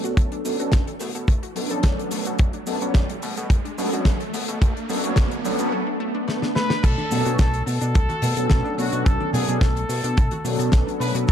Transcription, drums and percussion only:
0.04 closed hi-hat medium
0.04 cabasa medium
0.17 kick loud
0.17 closed hi-hat loud
0.17 cabasa soft
0.32 closed hi-hat medium
0.45 open hi-hat loud
0.45 cabasa medium
0.60 closed hi-hat medium
0.60 cabasa medium
0.72 kick loud
0.72 snare loud
0.72 closed hi-hat medium
0.72 cabasa soft
0.87 closed hi-hat medium
0.99 open hi-hat loud
0.99 cabasa medium
1.15 closed hi-hat medium
1.15 cabasa medium
1.28 kick loud
1.28 closed hi-hat medium
1.28 cabasa soft
1.43 closed hi-hat medium
1.56 open hi-hat loud
1.56 cabasa medium
1.70 closed hi-hat soft
1.70 cabasa medium
1.83 kick loud
1.83 snare loud
1.83 closed hi-hat loud
1.83 cabasa soft
1.99 closed hi-hat medium
2.11 open hi-hat loud
2.11 cabasa medium
2.25 closed hi-hat medium
2.25 cabasa medium
2.38 kick loud
2.38 closed hi-hat medium
2.38 cabasa medium
2.53 closed hi-hat soft
2.67 open hi-hat loud
2.67 cabasa medium
2.81 closed hi-hat medium
2.81 cabasa medium
2.94 kick loud
2.94 snare loud
2.94 closed hi-hat medium
2.94 cabasa soft
3.09 closed hi-hat medium
3.22 open hi-hat loud
3.22 cabasa medium
3.37 closed hi-hat medium
3.37 cabasa medium
3.50 kick loud
3.50 closed hi-hat loud
3.50 cabasa medium
3.65 closed hi-hat soft
3.78 open hi-hat loud
3.78 cabasa medium
3.93 closed hi-hat medium
3.93 cabasa medium
4.05 kick loud
4.05 snare loud
4.05 closed hi-hat loud
4.05 cabasa soft
4.20 closed hi-hat medium
4.33 open hi-hat loud
4.33 cabasa medium
4.48 closed hi-hat medium
4.48 cabasa medium
4.62 kick loud
4.62 closed hi-hat loud
4.62 cabasa medium
4.77 closed hi-hat soft
4.89 open hi-hat loud
4.89 cabasa medium
5.04 closed hi-hat medium
5.04 cabasa medium
5.16 kick loud
5.16 snare loud
5.16 closed hi-hat loud
5.16 cabasa medium
5.31 closed hi-hat medium
5.45 open hi-hat loud
5.45 cabasa medium
5.59 closed hi-hat medium
5.59 cabasa medium
6.28 snare medium
6.42 snare medium
6.56 snare medium
6.70 snare medium
6.83 kick loud
6.83 closed hi-hat medium
6.83 crash loud
6.83 cabasa medium
6.83 cabasa soft
6.98 high conga medium
6.98 cabasa soft
7.11 open hi-hat loud
7.11 low conga medium
7.11 cabasa loud
7.26 closed hi-hat medium
7.26 cabasa medium
7.39 kick loud
7.39 snare loud
7.39 closed hi-hat medium
7.39 cabasa soft
7.39 cabasa medium
7.54 closed hi-hat medium
7.54 cabasa soft
7.67 open hi-hat loud
7.67 cabasa medium
7.80 closed hi-hat medium
7.80 cabasa medium
7.95 kick loud
7.95 closed hi-hat medium
7.95 cabasa medium
8.09 closed hi-hat medium
8.09 high conga medium
8.09 cabasa soft
8.22 open hi-hat loud
8.22 low conga medium
8.22 cabasa medium
8.37 closed hi-hat medium
8.37 cabasa medium
8.50 kick loud
8.50 snare loud
8.50 closed hi-hat medium
8.50 cabasa medium
8.65 cabasa soft
8.78 open hi-hat medium
8.78 cabasa medium
8.92 closed hi-hat medium
8.92 cabasa medium
9.06 kick loud
9.06 closed hi-hat medium
9.06 cabasa medium
9.06 cabasa soft
9.20 high conga medium
9.20 cabasa soft
9.33 open hi-hat loud
9.33 low conga medium
9.33 cabasa medium
9.48 closed hi-hat medium
9.48 cabasa medium
9.61 kick loud
9.61 snare loud
9.61 closed hi-hat medium
9.61 cabasa medium
9.76 closed hi-hat medium
9.76 cabasa soft
9.89 open hi-hat loud
9.89 cabasa medium
10.04 closed hi-hat medium
10.04 cabasa medium
10.17 kick loud
10.17 closed hi-hat medium
10.17 cabasa medium
10.17 cabasa soft
10.31 closed hi-hat medium
10.31 high conga medium
10.31 cabasa soft
10.45 open hi-hat loud
10.45 cabasa medium
10.59 closed hi-hat medium
10.59 cabasa medium
10.72 kick loud
10.72 snare loud
10.72 closed hi-hat medium
10.72 cabasa medium
10.88 closed hi-hat medium
10.88 cabasa soft
11.01 open hi-hat loud
11.01 cabasa medium
11.14 closed hi-hat medium
11.14 cabasa medium
11.27 kick loud
11.27 closed hi-hat medium
11.27 cabasa medium

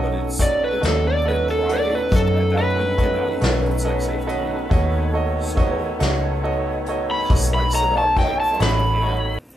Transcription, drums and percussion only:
0.39 kick medium
0.39 closed hi-hat medium
0.83 snare loud
0.83 closed hi-hat medium
1.69 closed hi-hat medium
2.12 kick loud
2.12 closed hi-hat medium
2.98 kick medium
2.98 closed hi-hat medium
3.41 snare loud
3.41 closed hi-hat medium
4.29 closed hi-hat medium
4.71 kick loud
4.71 closed hi-hat medium
5.57 kick medium
5.57 closed hi-hat medium
6.00 snare medium
6.00 closed hi-hat medium
6.86 closed hi-hat medium
7.30 kick loud
7.30 closed hi-hat medium
8.17 kick medium
8.17 snare soft
8.17 closed hi-hat medium
8.60 snare loud
8.60 closed hi-hat medium

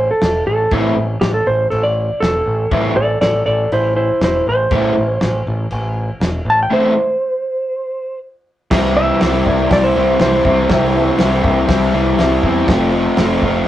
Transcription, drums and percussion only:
0.21 snare loud
0.21 crash medium
0.71 kick loud
0.71 crash medium
1.21 snare loud
1.21 crash medium
1.71 crash medium
2.22 snare loud
2.22 crash medium
2.71 kick loud
2.71 crash medium
3.21 snare loud
3.21 crash medium
3.72 crash medium
4.21 snare loud
4.21 crash medium
4.71 kick loud
4.71 crash medium
5.21 snare loud
5.21 crash medium
5.71 crash medium
6.21 snare loud
6.21 crash medium
8.71 kick loud
8.71 snare loud
8.71 crash loud
9.21 snare loud
9.21 open hi-hat medium
9.46 kick medium
9.71 kick loud
9.71 snare loud
9.71 open hi-hat medium
10.19 snare loud
10.19 open hi-hat medium
10.45 kick medium
10.69 kick loud
10.69 snare loud
10.69 open hi-hat medium
11.19 snare loud
11.19 open hi-hat medium
11.44 kick medium
11.68 kick loud
11.68 snare loud
11.68 open hi-hat medium
12.19 snare loud
12.19 open hi-hat medium
12.43 kick medium
12.68 kick loud
12.68 snare loud
12.68 open hi-hat medium
13.17 snare loud
13.17 open hi-hat medium
13.42 kick medium

